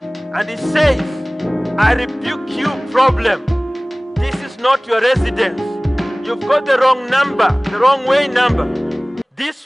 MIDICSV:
0, 0, Header, 1, 5, 480
1, 0, Start_track
1, 0, Tempo, 833333
1, 1051, Time_signature, 4, 2, 24, 8
1, 5311, End_track
2, 0, Start_track
2, 0, Title_t, "Nylon-string guitar"
2, 0, Program_c, 0, 24
2, 1298, Note_on_c, 0, 65, 80
2, 1511, Note_off_c, 0, 65, 0
2, 1539, Note_on_c, 0, 63, 79
2, 1777, Note_off_c, 0, 63, 0
2, 1777, Note_on_c, 0, 65, 87
2, 1991, Note_off_c, 0, 65, 0
2, 2020, Note_on_c, 0, 65, 91
2, 2380, Note_off_c, 0, 65, 0
2, 2407, Note_on_c, 0, 68, 80
2, 2486, Note_off_c, 0, 68, 0
2, 3216, Note_on_c, 0, 68, 83
2, 3431, Note_off_c, 0, 68, 0
2, 3455, Note_on_c, 0, 65, 84
2, 3670, Note_off_c, 0, 65, 0
2, 3696, Note_on_c, 0, 68, 77
2, 4058, Note_off_c, 0, 68, 0
2, 5311, End_track
3, 0, Start_track
3, 0, Title_t, "Upright piano"
3, 0, Program_c, 1, 0
3, 0, Control_c, 1, 64, 127
3, 0, Note_on_c, 1, 53, 90
3, 0, Note_on_c, 1, 56, 78
3, 0, Note_on_c, 1, 60, 80
3, 0, Note_on_c, 1, 63, 112
3, 196, Note_off_c, 1, 53, 0
3, 202, Note_off_c, 1, 56, 0
3, 208, Note_off_c, 1, 60, 0
3, 215, Note_off_c, 1, 63, 0
3, 324, Note_on_c, 1, 51, 62
3, 336, Note_on_c, 1, 56, 68
3, 350, Note_on_c, 1, 60, 83
3, 359, Note_on_c, 1, 53, 86
3, 362, Note_on_c, 1, 63, 106
3, 373, Note_off_c, 1, 51, 0
3, 747, Note_off_c, 1, 56, 0
3, 754, Note_off_c, 1, 60, 0
3, 759, Note_off_c, 1, 53, 0
3, 760, Note_off_c, 1, 63, 0
3, 805, Note_on_c, 1, 53, 83
3, 819, Note_on_c, 1, 56, 75
3, 831, Note_on_c, 1, 60, 82
3, 844, Note_on_c, 1, 63, 104
3, 1015, Note_off_c, 1, 53, 0
3, 1022, Note_off_c, 1, 56, 0
3, 1028, Note_off_c, 1, 60, 0
3, 1034, Note_off_c, 1, 63, 0
3, 1042, Note_on_c, 1, 56, 91
3, 1054, Note_on_c, 1, 60, 90
3, 1058, Control_c, 1, 64, 0
3, 1067, Note_on_c, 1, 61, 101
3, 1080, Note_on_c, 1, 63, 105
3, 1167, Control_c, 1, 64, 127
3, 1354, Note_off_c, 1, 56, 0
3, 1361, Note_off_c, 1, 60, 0
3, 1367, Note_off_c, 1, 61, 0
3, 1373, Note_off_c, 1, 63, 0
3, 1430, Note_on_c, 1, 56, 80
3, 1442, Note_on_c, 1, 60, 69
3, 1455, Note_on_c, 1, 61, 62
3, 1467, Note_on_c, 1, 63, 84
3, 2206, Note_off_c, 1, 56, 0
3, 2212, Note_off_c, 1, 60, 0
3, 2219, Note_off_c, 1, 61, 0
3, 2225, Note_off_c, 1, 63, 0
3, 2961, Note_on_c, 1, 54, 109
3, 2975, Note_on_c, 1, 56, 94
3, 2978, Control_c, 1, 64, 0
3, 2988, Note_on_c, 1, 62, 89
3, 3000, Note_on_c, 1, 65, 113
3, 3067, Control_c, 1, 64, 127
3, 3274, Note_off_c, 1, 54, 0
3, 3281, Note_off_c, 1, 56, 0
3, 3287, Note_off_c, 1, 62, 0
3, 3294, Note_off_c, 1, 65, 0
3, 3349, Note_on_c, 1, 54, 76
3, 3363, Note_on_c, 1, 56, 66
3, 3375, Note_on_c, 1, 62, 78
3, 3389, Note_on_c, 1, 65, 68
3, 3403, Note_off_c, 1, 65, 0
3, 3426, Note_on_c, 1, 65, 85
3, 4036, Note_off_c, 1, 54, 0
3, 4042, Note_off_c, 1, 56, 0
3, 4049, Note_off_c, 1, 62, 0
3, 4074, Note_off_c, 1, 65, 0
3, 4162, Note_on_c, 1, 54, 66
3, 4175, Note_on_c, 1, 56, 65
3, 4189, Note_on_c, 1, 62, 66
3, 4201, Note_on_c, 1, 68, 82
3, 4580, Note_off_c, 1, 54, 0
3, 4587, Note_off_c, 1, 56, 0
3, 4593, Note_off_c, 1, 62, 0
3, 4600, Note_off_c, 1, 68, 0
3, 4638, Note_on_c, 1, 54, 79
3, 4652, Note_on_c, 1, 56, 69
3, 4665, Note_on_c, 1, 62, 66
3, 4677, Note_on_c, 1, 66, 78
3, 4851, Note_off_c, 1, 54, 0
3, 4858, Note_off_c, 1, 56, 0
3, 4865, Note_off_c, 1, 62, 0
3, 4871, Note_off_c, 1, 66, 0
3, 4883, Note_on_c, 1, 54, 116
3, 4897, Note_on_c, 1, 58, 97
3, 4899, Control_c, 1, 64, 0
3, 4909, Note_on_c, 1, 61, 93
3, 4922, Note_on_c, 1, 65, 123
3, 4983, Control_c, 1, 64, 127
3, 5195, Note_off_c, 1, 54, 0
3, 5202, Note_off_c, 1, 58, 0
3, 5208, Note_off_c, 1, 61, 0
3, 5214, Note_off_c, 1, 65, 0
3, 5268, Note_on_c, 1, 54, 86
3, 5281, Note_on_c, 1, 58, 87
3, 5293, Note_on_c, 1, 61, 85
3, 5311, Note_off_c, 1, 54, 0
3, 5311, Note_off_c, 1, 58, 0
3, 5311, Note_off_c, 1, 61, 0
3, 5311, End_track
4, 0, Start_track
4, 0, Title_t, "Tuba"
4, 0, Program_c, 2, 58
4, 483, Note_on_c, 2, 36, 89
4, 559, Note_off_c, 2, 36, 0
4, 817, Note_on_c, 2, 35, 101
4, 1018, Note_off_c, 2, 35, 0
4, 4897, Note_on_c, 2, 39, 114
4, 5224, Note_off_c, 2, 39, 0
4, 5285, Note_on_c, 2, 41, 87
4, 5311, Note_off_c, 2, 41, 0
4, 5311, End_track
5, 0, Start_track
5, 0, Title_t, "Drums"
5, 85, Note_on_c, 9, 42, 92
5, 143, Note_off_c, 9, 42, 0
5, 240, Note_on_c, 9, 42, 52
5, 297, Note_off_c, 9, 42, 0
5, 331, Note_on_c, 9, 42, 70
5, 389, Note_off_c, 9, 42, 0
5, 477, Note_on_c, 9, 42, 48
5, 479, Note_on_c, 9, 36, 88
5, 534, Note_off_c, 9, 42, 0
5, 537, Note_off_c, 9, 36, 0
5, 562, Note_on_c, 9, 42, 76
5, 571, Note_on_c, 9, 26, 82
5, 575, Note_on_c, 9, 38, 94
5, 620, Note_off_c, 9, 42, 0
5, 629, Note_off_c, 9, 26, 0
5, 633, Note_off_c, 9, 38, 0
5, 722, Note_on_c, 9, 42, 51
5, 780, Note_off_c, 9, 42, 0
5, 804, Note_on_c, 9, 42, 63
5, 861, Note_off_c, 9, 42, 0
5, 952, Note_on_c, 9, 42, 44
5, 1010, Note_off_c, 9, 42, 0
5, 1049, Note_on_c, 9, 42, 88
5, 1053, Note_on_c, 9, 36, 113
5, 1107, Note_off_c, 9, 42, 0
5, 1111, Note_off_c, 9, 36, 0
5, 1202, Note_on_c, 9, 42, 45
5, 1260, Note_off_c, 9, 42, 0
5, 1294, Note_on_c, 9, 42, 50
5, 1351, Note_off_c, 9, 42, 0
5, 1443, Note_on_c, 9, 42, 47
5, 1501, Note_off_c, 9, 42, 0
5, 1523, Note_on_c, 9, 42, 83
5, 1526, Note_on_c, 9, 26, 94
5, 1530, Note_on_c, 9, 38, 102
5, 1581, Note_off_c, 9, 42, 0
5, 1584, Note_off_c, 9, 26, 0
5, 1588, Note_off_c, 9, 38, 0
5, 1681, Note_on_c, 9, 42, 55
5, 1738, Note_off_c, 9, 42, 0
5, 1773, Note_on_c, 9, 42, 60
5, 1778, Note_on_c, 9, 36, 88
5, 1831, Note_off_c, 9, 42, 0
5, 1835, Note_off_c, 9, 36, 0
5, 1916, Note_on_c, 9, 42, 53
5, 1974, Note_off_c, 9, 42, 0
5, 2004, Note_on_c, 9, 36, 96
5, 2007, Note_on_c, 9, 42, 81
5, 2062, Note_off_c, 9, 36, 0
5, 2064, Note_off_c, 9, 42, 0
5, 2161, Note_on_c, 9, 42, 51
5, 2218, Note_off_c, 9, 42, 0
5, 2251, Note_on_c, 9, 42, 73
5, 2309, Note_off_c, 9, 42, 0
5, 2397, Note_on_c, 9, 42, 44
5, 2400, Note_on_c, 9, 36, 85
5, 2455, Note_off_c, 9, 42, 0
5, 2457, Note_off_c, 9, 36, 0
5, 2484, Note_on_c, 9, 42, 82
5, 2493, Note_on_c, 9, 26, 78
5, 2497, Note_on_c, 9, 38, 101
5, 2542, Note_off_c, 9, 42, 0
5, 2551, Note_off_c, 9, 26, 0
5, 2555, Note_off_c, 9, 38, 0
5, 2642, Note_on_c, 9, 42, 53
5, 2700, Note_off_c, 9, 42, 0
5, 2726, Note_on_c, 9, 42, 64
5, 2783, Note_off_c, 9, 42, 0
5, 2875, Note_on_c, 9, 42, 43
5, 2932, Note_off_c, 9, 42, 0
5, 2972, Note_on_c, 9, 42, 87
5, 2974, Note_on_c, 9, 36, 105
5, 3029, Note_off_c, 9, 42, 0
5, 3031, Note_off_c, 9, 36, 0
5, 3123, Note_on_c, 9, 42, 52
5, 3181, Note_off_c, 9, 42, 0
5, 3214, Note_on_c, 9, 42, 53
5, 3271, Note_off_c, 9, 42, 0
5, 3363, Note_on_c, 9, 42, 46
5, 3370, Note_on_c, 9, 36, 91
5, 3421, Note_off_c, 9, 42, 0
5, 3428, Note_off_c, 9, 36, 0
5, 3444, Note_on_c, 9, 42, 96
5, 3447, Note_on_c, 9, 26, 91
5, 3451, Note_on_c, 9, 38, 106
5, 3501, Note_off_c, 9, 42, 0
5, 3504, Note_off_c, 9, 26, 0
5, 3508, Note_off_c, 9, 38, 0
5, 3601, Note_on_c, 9, 42, 54
5, 3658, Note_off_c, 9, 42, 0
5, 3692, Note_on_c, 9, 42, 74
5, 3750, Note_off_c, 9, 42, 0
5, 3835, Note_on_c, 9, 42, 50
5, 3893, Note_off_c, 9, 42, 0
5, 3927, Note_on_c, 9, 42, 83
5, 3984, Note_off_c, 9, 42, 0
5, 4079, Note_on_c, 9, 42, 54
5, 4087, Note_on_c, 9, 38, 35
5, 4137, Note_off_c, 9, 42, 0
5, 4145, Note_off_c, 9, 38, 0
5, 4170, Note_on_c, 9, 42, 70
5, 4228, Note_off_c, 9, 42, 0
5, 4317, Note_on_c, 9, 42, 43
5, 4319, Note_on_c, 9, 36, 77
5, 4374, Note_off_c, 9, 42, 0
5, 4377, Note_off_c, 9, 36, 0
5, 4403, Note_on_c, 9, 42, 80
5, 4412, Note_on_c, 9, 26, 77
5, 4416, Note_on_c, 9, 38, 105
5, 4461, Note_off_c, 9, 42, 0
5, 4470, Note_off_c, 9, 26, 0
5, 4474, Note_off_c, 9, 38, 0
5, 4561, Note_on_c, 9, 42, 52
5, 4619, Note_off_c, 9, 42, 0
5, 4647, Note_on_c, 9, 42, 57
5, 4704, Note_off_c, 9, 42, 0
5, 4796, Note_on_c, 9, 42, 38
5, 4853, Note_off_c, 9, 42, 0
5, 4892, Note_on_c, 9, 42, 84
5, 4894, Note_on_c, 9, 36, 113
5, 4950, Note_off_c, 9, 42, 0
5, 4951, Note_off_c, 9, 36, 0
5, 5044, Note_on_c, 9, 42, 51
5, 5102, Note_off_c, 9, 42, 0
5, 5135, Note_on_c, 9, 42, 60
5, 5193, Note_off_c, 9, 42, 0
5, 5285, Note_on_c, 9, 42, 44
5, 5311, Note_off_c, 9, 42, 0
5, 5311, End_track
0, 0, End_of_file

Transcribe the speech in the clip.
And he says, I rebuke you, problem. This is not your residence. You've got the wrong number, the wrong way number. This